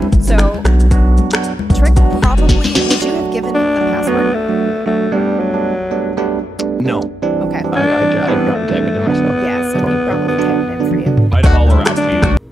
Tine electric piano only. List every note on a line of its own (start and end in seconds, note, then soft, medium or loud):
0.27 0.46 G3 medium
0.27 0.46 C4 medium
0.27 0.46 D4 medium
0.27 0.46 E4 medium
0.64 0.85 F#3 medium
0.64 0.86 B3 medium
0.64 0.86 D4 medium
0.64 0.86 F#4 medium
0.91 1.29 F#3 medium
0.91 1.29 B3 medium
0.91 1.29 D4 medium
0.91 1.29 F#4 loud
1.32 1.51 F#3 medium
1.32 1.51 B3 medium
1.32 1.51 D4 medium
1.32 1.51 F#4 medium
1.70 1.91 F#3 medium
1.70 1.91 B3 medium
1.70 1.91 D4 medium
1.70 1.91 F#4 medium
1.96 2.17 F#3 loud
1.96 2.17 B3 medium
1.96 2.17 D4 medium
1.96 2.17 F#4 loud
2.38 2.56 F#3 medium
2.38 2.57 B3 medium
2.38 2.57 D4 medium
2.38 2.57 F#4 medium
2.75 2.96 F#3 medium
2.75 2.96 B3 medium
2.75 2.96 D4 medium
2.75 2.96 F#4 medium
3.01 3.39 F#3 medium
3.01 3.39 A3 medium
3.01 3.40 D4 medium
3.01 3.40 F#4 loud
3.43 3.62 F#3 medium
3.43 3.62 A3 medium
3.43 3.62 D4 medium
3.43 3.62 F#4 medium
3.80 4.01 F#3 medium
3.80 4.01 A3 medium
3.80 4.01 D4 medium
3.80 4.01 F#4 medium
4.07 4.28 F#3 loud
4.07 4.28 A3 loud
4.07 4.28 D4 medium
4.07 4.28 F#4 loud
4.48 4.67 F#3 medium
4.48 4.67 A3 medium
4.48 4.67 D4 medium
4.48 4.67 F#4 medium
4.85 5.06 F#3 medium
4.85 5.07 A3 medium
4.85 5.07 D4 medium
4.85 5.07 F#4 medium
5.12 5.50 G3 medium
5.12 5.50 A3 medium
5.12 5.50 B3 medium
5.12 5.50 D4 loud
5.53 5.72 G3 medium
5.53 5.72 A3 medium
5.53 5.72 B3 medium
5.53 5.73 D4 medium
5.91 6.12 G3 medium
5.91 6.12 A3 medium
5.91 6.12 B3 medium
5.91 6.12 D4 medium
6.17 6.38 G3 loud
6.17 6.38 A3 medium
6.17 6.38 B3 medium
6.17 6.38 D4 loud
6.59 6.78 G3 medium
6.59 6.78 A3 medium
6.59 6.78 B3 medium
6.59 6.78 D4 medium
6.85 7.04 G3 medium
6.85 7.04 A3 medium
6.85 7.04 B3 medium
6.85 7.04 D4 medium
7.22 7.60 E3 medium
7.22 7.60 G3 medium
7.22 7.61 C4 medium
7.22 7.61 D4 loud
7.64 7.83 E3 medium
7.64 7.83 G3 medium
7.64 7.83 C4 medium
7.64 7.83 D4 medium
8.01 8.22 E3 medium
8.01 8.22 G3 medium
8.01 8.22 C4 medium
8.01 8.23 D4 medium
8.28 8.49 E3 loud
8.28 8.49 G3 medium
8.28 8.49 C4 medium
8.28 8.49 D4 loud
8.69 8.88 E3 medium
8.69 8.88 G3 medium
8.69 8.88 C4 medium
8.69 8.88 D4 medium
9.07 9.28 D3 medium
9.07 9.28 F#3 medium
9.07 9.28 B3 medium
9.07 9.28 D4 medium
9.75 9.93 D3 medium
9.75 9.93 F#3 medium
9.75 9.94 B3 medium
9.75 9.94 D4 medium
10.12 10.33 D3 medium
10.12 10.33 F#3 medium
10.12 10.33 B3 medium
10.12 10.33 D4 medium
10.38 10.59 D3 loud
10.38 10.59 F#3 medium
10.38 10.59 B3 medium
10.38 10.59 D4 loud
10.80 10.99 D3 medium
10.80 10.99 F#3 medium
10.80 10.99 B3 medium
10.80 10.99 D4 medium
11.06 11.25 D3 medium
11.06 11.25 F#3 medium
11.06 11.25 B3 medium
11.06 11.25 D4 medium
11.43 11.81 D3 medium
11.43 11.82 F#3 medium
11.43 11.82 A3 medium
11.43 11.82 D4 loud
11.85 12.04 D3 medium
11.85 12.04 F#3 medium
11.85 12.04 A3 medium
11.85 12.04 D4 medium
12.22 12.37 D3 medium
12.22 12.37 F#3 medium
12.22 12.37 A3 medium
12.22 12.37 D4 medium